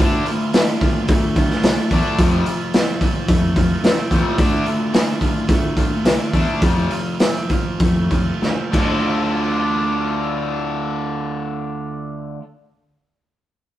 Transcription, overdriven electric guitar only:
0, 0, Header, 1, 2, 480
1, 0, Start_track
1, 0, Key_signature, -1, "minor"
1, 0, Tempo, 548948
1, 1907, Time_signature, 4, 2, 24, 8
1, 4309, Tempo, 569260
1, 6229, Tempo, 617284
1, 7669, Tempo, 647948
1, 11169, End_track
2, 0, Start_track
2, 0, Title_t, "Overdriven electric guitar"
2, 0, Program_c, 0, 29
2, 0, Note_on_c, 0, 50, 68
2, 229, Note_on_c, 0, 65, 71
2, 474, Note_on_c, 0, 62, 60
2, 704, Note_off_c, 0, 65, 0
2, 708, Note_on_c, 0, 65, 70
2, 948, Note_on_c, 0, 57, 68
2, 1185, Note_off_c, 0, 65, 0
2, 1186, Note_off_c, 0, 50, 0
2, 1189, Note_on_c, 0, 65, 71
2, 1414, Note_off_c, 0, 62, 0
2, 1424, Note_on_c, 0, 62, 64
2, 1672, Note_off_c, 0, 57, 0
2, 1676, Note_on_c, 0, 57, 64
2, 1905, Note_off_c, 0, 62, 0
2, 1917, Note_on_c, 0, 41, 67
2, 2151, Note_off_c, 0, 65, 0
2, 2155, Note_on_c, 0, 65, 72
2, 2399, Note_on_c, 0, 60, 66
2, 2632, Note_off_c, 0, 65, 0
2, 2636, Note_on_c, 0, 65, 67
2, 2875, Note_off_c, 0, 57, 0
2, 2878, Note_on_c, 0, 57, 67
2, 3106, Note_off_c, 0, 65, 0
2, 3110, Note_on_c, 0, 65, 66
2, 3112, Note_off_c, 0, 41, 0
2, 3348, Note_off_c, 0, 60, 0
2, 3359, Note_on_c, 0, 60, 63
2, 3590, Note_off_c, 0, 57, 0
2, 3593, Note_on_c, 0, 57, 57
2, 3831, Note_on_c, 0, 50, 67
2, 3833, Note_off_c, 0, 60, 0
2, 4058, Note_off_c, 0, 65, 0
2, 4061, Note_on_c, 0, 65, 71
2, 4306, Note_on_c, 0, 62, 64
2, 4539, Note_off_c, 0, 65, 0
2, 4543, Note_on_c, 0, 65, 65
2, 4775, Note_off_c, 0, 57, 0
2, 4778, Note_on_c, 0, 57, 64
2, 5015, Note_off_c, 0, 50, 0
2, 5017, Note_off_c, 0, 65, 0
2, 5020, Note_on_c, 0, 65, 68
2, 5243, Note_off_c, 0, 62, 0
2, 5253, Note_on_c, 0, 62, 64
2, 5489, Note_off_c, 0, 57, 0
2, 5492, Note_on_c, 0, 57, 57
2, 5735, Note_off_c, 0, 62, 0
2, 5741, Note_on_c, 0, 41, 66
2, 5976, Note_off_c, 0, 65, 0
2, 5979, Note_on_c, 0, 65, 66
2, 6234, Note_on_c, 0, 60, 60
2, 6455, Note_off_c, 0, 65, 0
2, 6464, Note_on_c, 0, 65, 66
2, 6695, Note_off_c, 0, 57, 0
2, 6698, Note_on_c, 0, 57, 63
2, 6928, Note_off_c, 0, 65, 0
2, 6934, Note_off_c, 0, 41, 0
2, 6937, Note_on_c, 0, 65, 64
2, 7170, Note_off_c, 0, 60, 0
2, 7179, Note_on_c, 0, 60, 60
2, 7411, Note_on_c, 0, 50, 64
2, 7415, Note_off_c, 0, 57, 0
2, 7421, Note_off_c, 0, 60, 0
2, 7421, Note_off_c, 0, 65, 0
2, 7424, Note_on_c, 0, 57, 85
2, 7432, Note_on_c, 0, 62, 79
2, 7443, Note_on_c, 0, 65, 77
2, 10142, Note_off_c, 0, 50, 0
2, 10154, Note_off_c, 0, 57, 0
2, 10162, Note_off_c, 0, 62, 0
2, 10171, Note_off_c, 0, 65, 0
2, 11169, End_track
0, 0, End_of_file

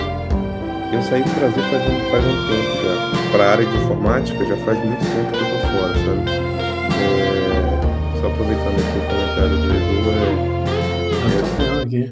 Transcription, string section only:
0, 0, Header, 1, 2, 480
1, 0, Start_track
1, 0, Tempo, 626305
1, 235, Time_signature, 6, 3, 24, 8
1, 9074, End_track
2, 0, Start_track
2, 0, Title_t, "String section"
2, 0, Program_c, 0, 48
2, 0, Note_on_c, 0, 50, 67
2, 0, Note_on_c, 0, 55, 61
2, 0, Note_on_c, 0, 58, 61
2, 0, Note_on_c, 0, 65, 84
2, 207, Note_off_c, 0, 58, 0
2, 220, Note_off_c, 0, 50, 0
2, 220, Note_off_c, 0, 55, 0
2, 220, Note_off_c, 0, 65, 0
2, 230, Note_on_c, 0, 52, 68
2, 231, Note_on_c, 0, 55, 62
2, 232, Note_on_c, 0, 60, 66
2, 232, Note_on_c, 0, 67, 86
2, 1658, Note_off_c, 0, 52, 0
2, 1659, Note_off_c, 0, 55, 0
2, 1659, Note_off_c, 0, 60, 0
2, 1659, Note_off_c, 0, 67, 0
2, 1670, Note_on_c, 0, 53, 63
2, 1672, Note_on_c, 0, 65, 82
2, 1674, Note_on_c, 0, 50, 66
2, 1674, Note_on_c, 0, 58, 67
2, 2387, Note_off_c, 0, 50, 0
2, 2387, Note_off_c, 0, 58, 0
2, 2391, Note_on_c, 0, 48, 72
2, 2391, Note_on_c, 0, 57, 58
2, 3099, Note_off_c, 0, 65, 0
2, 3106, Note_off_c, 0, 48, 0
2, 3106, Note_off_c, 0, 57, 0
2, 3115, Note_on_c, 0, 62, 75
2, 3116, Note_on_c, 0, 48, 72
2, 3120, Note_on_c, 0, 58, 57
2, 4524, Note_off_c, 0, 53, 0
2, 4541, Note_off_c, 0, 62, 0
2, 4544, Note_off_c, 0, 58, 0
2, 4559, Note_on_c, 0, 55, 64
2, 4562, Note_on_c, 0, 60, 64
2, 4562, Note_on_c, 0, 65, 76
2, 5983, Note_off_c, 0, 55, 0
2, 5984, Note_off_c, 0, 60, 0
2, 5985, Note_off_c, 0, 65, 0
2, 5997, Note_on_c, 0, 58, 66
2, 6000, Note_on_c, 0, 55, 60
2, 6000, Note_on_c, 0, 63, 75
2, 7406, Note_off_c, 0, 48, 0
2, 7423, Note_off_c, 0, 58, 0
2, 7424, Note_off_c, 0, 55, 0
2, 7424, Note_off_c, 0, 63, 0
2, 7431, Note_on_c, 0, 53, 68
2, 7434, Note_on_c, 0, 57, 67
2, 7436, Note_on_c, 0, 48, 76
2, 7438, Note_on_c, 0, 65, 80
2, 8861, Note_off_c, 0, 53, 0
2, 8862, Note_off_c, 0, 57, 0
2, 8863, Note_off_c, 0, 48, 0
2, 8864, Note_off_c, 0, 65, 0
2, 9074, End_track
0, 0, End_of_file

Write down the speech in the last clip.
Eu saí do Brasil faz um, faz um tempo já. Para a área de informática, já faz muito tempo que eu tô fora, sabe? É, só aproveitando aqui o comentário do Edu, é. Eu é, tô vendo aqui.